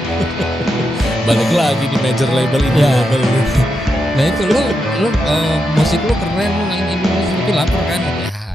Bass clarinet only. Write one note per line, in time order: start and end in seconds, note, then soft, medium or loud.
0.04 0.26 E2 loud
0.36 0.58 E2 medium
0.67 0.90 B2 medium
1.00 1.22 A2 medium
1.31 1.53 A2 loud
1.63 1.85 A2 medium
1.94 2.17 A2 medium
2.27 2.49 E3 medium
2.60 2.82 A2 loud
2.90 3.13 A2 medium
3.22 3.45 A2 loud
3.54 3.77 C#3 medium
3.87 4.09 D2 loud
4.18 4.40 D2 medium
4.50 4.72 D2 medium
4.82 5.04 A2 medium
5.14 5.36 D2 loud
5.45 5.67 D2 medium
5.76 5.99 D2 loud
6.40 6.62 E2 loud
6.72 6.94 E2 medium
7.04 7.26 E2 medium
7.37 7.58 B2 medium
7.67 7.89 E2 loud
7.99 8.21 E2 medium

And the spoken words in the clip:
Balik lagi nih major label Indie Ya. label nih Nah itu lu lu eh, musik lu keren lu ini tapi lapar kan gitu. Ya